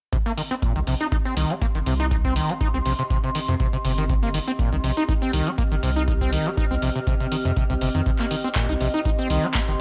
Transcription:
0.13 acid bass C3, ambient pad C4, kick, closed hi-hat
0.21 ambient pad D#5
0.26 acid bass A#3, closed hi-hat
0.34 ambient pad G4
0.38 acid bass D#3, open hi-hat
0.51 acid bass C4, closed hi-hat
0.62 acid bass A#2, kick, closed hi-hat
0.76 sub bass C2, acid bass D#3, closed hi-hat
0.87 sub bass A#1, acid bass C3, open hi-hat
0.93 ambient pad C6
1.01 acid bass D#4, closed hi-hat
1.12 acid bass D#4, kick, closed hi-hat
1.25 acid bass C4, closed hi-hat
1.37 sub bass C2, acid bass D#3, open hi-hat
1.50 acid bass G3, closed hi-hat
1.62 acid bass A#3, kick, closed hi-hat
1.75 sub bass G1, acid bass D#3, closed hi-hat
1.86 sub bass C2, acid bass C3, open hi-hat
2.00 acid bass D#4, closed hi-hat
2.11 acid bass D#4, kick, closed hi-hat
2.24 acid bass C4, kick, closed hi-hat
2.36 acid bass D#3, open hi-hat
2.49 acid bass G3, closed hi-hat
2.61 acid bass D#4, kick, closed hi-hat
2.74 sub bass C2, acid bass C4, closed hi-hat
2.85 sub bass A#1, acid bass C3, open hi-hat
2.99 acid bass C3, closed hi-hat
3.10 acid bass C3, kick, closed hi-hat
3.24 acid bass C3, closed hi-hat
3.35 acid bass D#3, open hi-hat
3.48 sub bass F2, acid bass C3, closed hi-hat
3.60 acid bass C3, kick, closed hi-hat
3.73 acid bass C3, closed hi-hat
3.85 sub bass G1, acid bass C3, open hi-hat
3.98 acid bass D#3, closed hi-hat
4.09 acid bass C3, kick, closed hi-hat
4.23 acid bass A#3, closed hi-hat
4.34 acid bass D#3, open hi-hat
4.48 acid bass C4, closed hi-hat
4.59 acid bass A#2, kick, closed hi-hat
4.72 sub bass C2, acid bass D#3, closed hi-hat
4.84 sub bass A#1, acid bass C3, open hi-hat
4.90 ambient pad F6
4.97 acid bass D#4, closed hi-hat
5.09 acid bass D#4, kick, closed hi-hat
5.22 acid bass C4, closed hi-hat
5.33 sub bass C2, acid bass D#3, open hi-hat
5.47 acid bass G3, closed hi-hat
5.58 acid bass A#3, kick, closed hi-hat
5.72 sub bass G1, acid bass D#3, closed hi-hat
5.83 sub bass C2, acid bass C3, open hi-hat
5.96 acid bass D#4, closed hi-hat
6.08 acid bass D#4, kick, closed hi-hat
6.21 acid bass C4, kick, closed hi-hat
6.33 acid bass D#3, open hi-hat
6.46 acid bass G3, closed hi-hat
6.57 acid bass D#4, kick, closed hi-hat
6.71 sub bass C2, acid bass C4, closed hi-hat
6.82 sub bass A#1, acid bass C3, open hi-hat
6.96 acid bass C3, closed hi-hat
7.07 acid bass C3, kick, closed hi-hat
7.20 acid bass C3, closed hi-hat
7.32 acid bass D#3, open hi-hat
7.45 sub bass F2, acid bass C3, closed hi-hat
7.56 acid bass C3, kick, closed hi-hat
7.70 sub bass C2, acid bass C3, closed hi-hat
7.81 sub bass G1, acid bass C3, open hi-hat
7.95 sub bass F2, acid bass D#3, closed hi-hat
8.06 acid bass C3, kick, closed hi-hat
8.19 acid bass A#3, clap, closed hi-hat
8.31 acid bass D#3, open hi-hat
8.44 acid bass C4, closed hi-hat
8.55 acid bass A#2, kick, clap, closed hi-hat
8.69 sub bass C2, acid bass D#4, closed hi-hat
8.80 sub bass A#1, acid bass C3, open hi-hat
8.86 ambient pad C6
8.94 acid bass D#4, closed hi-hat
9.05 acid bass D#4, kick, closed hi-hat
9.19 acid bass C4, closed hi-hat
9.30 sub bass C2, acid bass D#3, open hi-hat
9.43 acid bass G3, closed hi-hat
9.54 acid bass A#3, kick, clap, closed hi-hat
9.68 sub bass G1, acid bass D#3, closed hi-hat

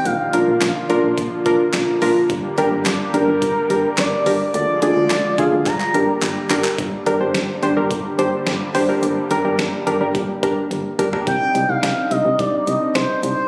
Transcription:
0.05 fm bass A#1, analog synth pad D3 F3 A#3 F4, analog synth lead F5, closed hi-hat
0.33 fm bass A#1, synth keys D4 F4 A#4, closed hi-hat
0.48 fm bass A#1
0.61 fm bass A#1, snare, clap, closed hi-hat
0.89 fm bass A#1, synth keys D4 F4 A#4, closed hi-hat
1.03 fm bass A#1
1.18 fm bass A#1, kick, closed hi-hat
1.46 fm bass A#1, synth keys D4 F4 A#4, kick, closed hi-hat
1.74 fm bass A#1, snare, clap, closed hi-hat
2.02 fm bass A#1, synth keys D4 F4 A#4, open hi-hat
2.30 fm bass G1, analog synth pad G3 G4, kick, closed hi-hat
2.58 fm bass G1, synth keys D4 G4 A#4, closed hi-hat
2.72 fm bass G1
2.86 fm bass G1, snare, clap, closed hi-hat
3.14 fm bass G1, synth keys D4 G4 A#4, analog synth lead A#4, closed hi-hat
3.28 fm bass G1
3.42 fm bass G1, kick, closed hi-hat
3.70 fm bass G1, synth keys D4 G4 A#4, closed hi-hat
3.98 fm bass G1, analog synth lead D5, snare, clap, closed hi-hat
4.26 fm bass G1, synth keys D4 G4 A#4, open hi-hat
4.54 fm bass D2, analog synth pad F3 G#3 F4, analog synth lead D5, closed hi-hat
4.82 fm bass D2, synth keys D4 F4 G#4, analog synth lead D5, closed hi-hat
4.96 fm bass D2
5.10 fm bass D2, snare, clap, closed hi-hat
5.38 fm bass D2, synth keys D4 F4 G#4, analog synth lead F5, kick, closed hi-hat
5.52 fm bass D2
5.66 fm bass G1, analog synth pad G3 A#3 G4, analog synth lead A#5, kick, clap, closed hi-hat
5.80 clap
5.94 fm bass G1, synth keys D4 G4 A#4, closed hi-hat
6.22 fm bass G1, clap, closed hi-hat
6.50 fm bass G1, synth keys D4 G4 A#4, clap, closed hi-hat
6.64 clap
6.78 fm bass G1, analog synth pad D3 G3 A#3 G4, kick, closed hi-hat
7.06 fm bass G1, synth keys D4 G4 A#4, closed hi-hat
7.21 fm bass G1, synth keys D4 G4 C5
7.34 fm bass G1, snare, closed hi-hat
7.63 fm bass G1, synth keys D4 G4 C5, closed hi-hat
7.77 fm bass G1, synth keys D4 G4 A#4
7.91 fm bass G1, kick, closed hi-hat
8.19 fm bass G1, synth keys D4 G4 C5, closed hi-hat
8.47 fm bass G1, snare, closed hi-hat
8.75 fm bass G1, synth keys D4 G4 C5, open hi-hat
8.89 synth keys D4 G4 A#4
9.03 fm bass G1, closed hi-hat
9.31 fm bass G1, synth keys D4 G4 A#4, closed hi-hat
9.45 fm bass G1, synth keys D4 G4 A#4
9.59 fm bass G1, snare, closed hi-hat
9.87 fm bass G1, synth keys D4 G4 A#4, closed hi-hat
10.01 fm bass G1, synth keys D4 G4 A#4
10.15 fm bass G1, kick, closed hi-hat
10.43 fm bass G1, synth keys D4 G4 A#4, kick, closed hi-hat
10.71 fm bass G1, closed hi-hat, high tom
10.99 fm bass G1, synth keys D4 G4 A#4, closed hi-hat, mid tom
11.13 synth keys D4 G4 A#4, floor tom
11.27 fm bass C2, analog synth pad G3 C4 D4 D#4, analog synth lead G5, kick, closed hi-hat
11.55 fm bass C2, closed hi-hat
11.69 fm bass C2, analog synth lead F5
11.83 fm bass C2, snare, closed hi-hat
12.11 fm bass C2, analog synth lead D#5, closed hi-hat
12.25 fm bass C2
12.39 fm bass C2, analog synth lead D5, kick, closed hi-hat
12.67 fm bass C2, analog synth lead D#5, closed hi-hat
12.95 fm bass C2, analog synth lead C5, snare, closed hi-hat
13.23 fm bass C2, analog synth lead C5, closed hi-hat

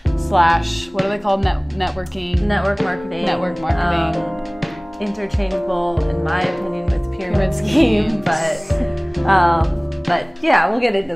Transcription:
0.05 fingered electric bass D2, felt piano F3 C4 E4, kick, closed hi-hat
0.50 fingered electric bass A1, closed hi-hat
0.82 closed hi-hat
0.99 snare, closed hi-hat
1.29 closed hi-hat
1.43 fingered electric bass D2, kick, closed hi-hat
1.70 closed hi-hat
1.87 closed hi-hat
2.34 fingered electric bass D2, kick, closed hi-hat
2.65 closed hi-hat
2.77 felt piano C4 A4, snare, closed hi-hat
3.23 felt piano E4 C5, closed hi-hat
3.56 closed hi-hat
3.69 fingered electric bass D2, felt piano G#3 C4 D4 G#4 F5, kick, closed hi-hat
4.14 felt piano D#4 C5, closed hi-hat
4.46 closed hi-hat
4.62 snare, closed hi-hat
4.93 closed hi-hat
5.07 closed hi-hat
5.34 kick, closed hi-hat
5.51 felt piano F4 D5, closed hi-hat
5.97 fingered electric bass D#2, felt piano D4 A#4, kick, closed hi-hat
6.28 closed hi-hat
6.41 felt piano F4 C5, snare, closed hi-hat
6.88 fingered electric bass C2, kick, closed hi-hat
7.21 closed hi-hat
7.33 fingered electric bass D2, felt piano D3 G3 F4 G4 D#5, kick, closed hi-hat
7.77 fingered electric bass A#1, closed hi-hat
8.10 closed hi-hat
8.26 snare, closed hi-hat
8.70 fingered electric bass D#2, felt piano F4 D5, kick, closed hi-hat
8.97 closed hi-hat
9.14 fingered electric bass D2, felt piano F3 C4 E4, closed hi-hat
9.61 fingered electric bass D2, kick, closed hi-hat
9.92 closed hi-hat
10.05 snare, closed hi-hat
10.36 closed hi-hat
10.53 closed hi-hat

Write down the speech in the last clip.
slash what are they called Net- networking network marketing network marketing um, interchangeable in my opinion with pyramid, Pyramid scheme, but um, but yeah, we'll get into